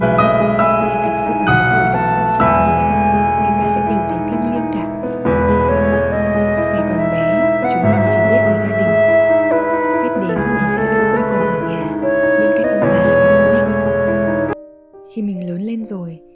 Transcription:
Already playing: grand piano B1 B4 G#5 B5, flute E5
0.00 grand piano G#3
0.18 grand piano A3 D#5 D#6
0.40 grand piano G#3
0.59 grand piano A3 E5 B5 E6, flute G#5
0.81 grand piano G#3
1.04 grand piano E4
1.26 grand piano D#4
1.47 grand piano B1 F#5 D#6 F#6, flute F#5
1.71 grand piano A3
1.94 grand piano B3, flute A5
2.17 grand piano A3
2.40 grand piano E1 E2 E5 B5 E6, flute G#5
2.66 grand piano G#3
2.90 grand piano A3
3.13 grand piano G#3
3.38 grand piano A3
3.62 grand piano G#3
3.86 grand piano E4
4.10 grand piano D#4
4.32 grand piano E4
4.56 grand piano D#4
4.79 grand piano E4
5.03 grand piano B3
5.25 grand piano E1 E2, flute B4
5.49 grand piano G#3
5.69 grand piano A3, flute C#5
5.92 grand piano G#3
6.12 grand piano A3, flute D#5
6.35 grand piano G#3
6.57 grand piano E4
6.78 grand piano D#4
6.99 grand piano E4, flute E5
7.21 grand piano D#4
7.42 grand piano E4
7.62 grand piano B3, flute F#5
7.83 grand piano G#1 G#2, flute E5
7.93 flute F#5
7.98 flute E5
8.06 grand piano G#3
8.24 grand piano A3
8.45 grand piano G#3
8.66 grand piano A3, flute E5
8.87 grand piano G#3
9.08 grand piano E4
9.30 grand piano D#4
9.51 grand piano E4, flute B4
9.73 grand piano D#4
9.93 grand piano E4
10.15 grand piano B3
10.29 flute A4
10.35 grand piano C#2, flute G#4
10.56 grand piano G#3
10.77 grand piano A3, flute A4
10.99 grand piano G#3
11.17 grand piano A3, flute B4
11.39 grand piano G#3
11.61 grand piano E4
11.81 grand piano D#4
12.02 grand piano E4, flute C#5
12.23 grand piano D#4
12.44 grand piano E4
12.63 grand piano B3, flute D#5
12.82 grand piano E1 E2, flute C#5
13.05 grand piano G#3
13.25 grand piano A3
13.46 grand piano G#3
13.66 grand piano A3, flute C#5
13.86 grand piano G#3
14.07 grand piano E4
14.28 grand piano D#4
14.48 grand piano E4, flute G#4

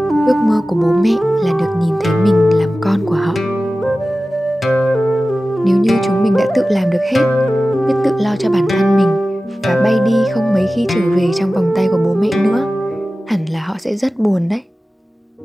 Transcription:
Already playing: guzheng D3 G3, xiao G4
0.10 xiao D4
0.73 xiao F4
1.07 xiao G4
1.22 xiao A4
1.38 xiao A4
1.43 xiao G4
1.88 xiao G4
2.03 guzheng A2, xiao A4
3.01 xiao G4
3.06 xiao F4
3.33 guzheng G3, xiao G4
3.82 xiao C5
3.99 xiao D5
4.30 xiao D5
4.62 guzheng C3, xiao C5
4.95 xiao A4
5.25 xiao A4
5.30 xiao G4
5.57 xiao F4
5.86 guzheng G3, xiao G4
6.35 xiao C5
6.50 xiao D5 F5
6.81 xiao D5
7.14 guzheng C3, xiao C5
7.44 xiao C5
7.48 xiao A4
7.74 xiao G4
8.39 xiao G4
8.43 xiao F4
8.67 guzheng G3, xiao G4 A4
9.63 guzheng C3, xiao D5
9.68 xiao C5
10.11 xiao C5
10.27 xiao D5
10.84 xiao G4
10.89 guzheng F3, xiao G4
10.93 xiao F4
11.21 xiao G4
11.53 xiao C5
11.57 xiao A4
12.15 xiao G4
12.25 xiao A4
12.31 guzheng G3, xiao G4

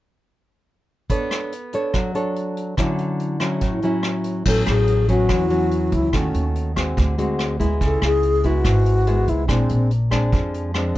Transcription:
1.10 nylon-string guitar B3 D4 A4 C#5, kick, closed hi-hat
1.31 cross-stick, closed hi-hat
1.52 closed hi-hat
1.73 nylon-string guitar D4 A4 C#5, closed hi-hat
1.94 nylon-string guitar F#3, kick, cross-stick, closed hi-hat
2.15 nylon-string guitar D4 A4 C#5, closed hi-hat
2.36 closed hi-hat
2.57 closed hi-hat
2.77 nylon-string guitar D3 F#3 C#4 E4, kick, cross-stick, closed hi-hat
2.98 closed hi-hat
3.20 closed hi-hat
3.40 nylon-string guitar F#3 C#4 E4, cross-stick, closed hi-hat
3.61 nylon-string guitar A2, kick, closed hi-hat
3.82 nylon-string guitar F#3 C#4 E4, closed hi-hat
4.03 cross-stick, closed hi-hat
4.24 closed hi-hat
4.45 upright bass A1, nylon-string guitar A2 F#3 B3 C#4, alto flute A4, kick, crash
4.67 upright bass A1, alto flute G#4, cross-stick, closed hi-hat
4.87 closed hi-hat
5.08 nylon-string guitar F#3 B3 C#4, alto flute F#4, kick, closed hi-hat
5.29 upright bass E2, nylon-string guitar E3, kick, cross-stick, closed hi-hat
5.50 nylon-string guitar F#3 B3 C#4, closed hi-hat
5.71 closed hi-hat
5.92 upright bass C#2, alto flute E4, kick, closed hi-hat
6.13 upright bass D#2, nylon-string guitar D#3 A3 C#4 F#4, alto flute C#4, kick, cross-stick, closed hi-hat
6.34 upright bass D#2, closed hi-hat
6.56 closed hi-hat
6.76 nylon-string guitar G#3 C4 F#4, kick, cross-stick, closed hi-hat
6.97 upright bass D2, nylon-string guitar D3, kick, closed hi-hat
7.18 nylon-string guitar G#3 C4 F#4, closed hi-hat
7.39 cross-stick, closed hi-hat
7.60 upright bass D2, nylon-string guitar G#3 B3 E4, kick, closed hi-hat
7.81 upright bass C#2, nylon-string guitar C#3, kick, closed hi-hat
7.85 alto flute A4
8.02 upright bass C#2, alto flute G#4, cross-stick, closed hi-hat
8.23 closed hi-hat
8.43 nylon-string guitar G#3 B3 E4, alto flute F#4, kick, closed hi-hat
8.64 upright bass G#1, nylon-string guitar G#2, kick, cross-stick, closed hi-hat
8.86 closed hi-hat
9.07 nylon-string guitar G#3 B3 E4, closed hi-hat
9.28 upright bass C#2, alto flute E4, kick, closed hi-hat
9.48 upright bass A#1, nylon-string guitar A#2 G#3 C4 D4, alto flute C4, kick, cross-stick, closed hi-hat
9.69 upright bass A#1, closed hi-hat
9.91 closed hi-hat
10.11 nylon-string guitar G#3 C4 D4, kick, cross-stick, closed hi-hat
10.32 upright bass F2, nylon-string guitar F3, kick, closed hi-hat
10.54 closed hi-hat
10.74 nylon-string guitar G#3 C4 D4, cross-stick, closed hi-hat

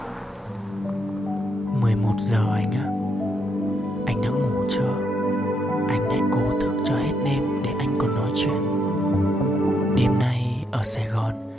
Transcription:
0.40 string machine G3
0.62 string machine D4
0.88 string machine A4
2.18 string machine B4
9.13 synth arpeggio sound G2
9.40 synth arpeggio sound C#3
9.68 synth arpeggio sound G3
9.95 synth arpeggio sound G2

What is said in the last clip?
11 giờ anh ạ. Anh đã ngủ chưa? anh hãy cố thức cho hết đêm để anh còn nói chuyện đêm nay ở sài gòn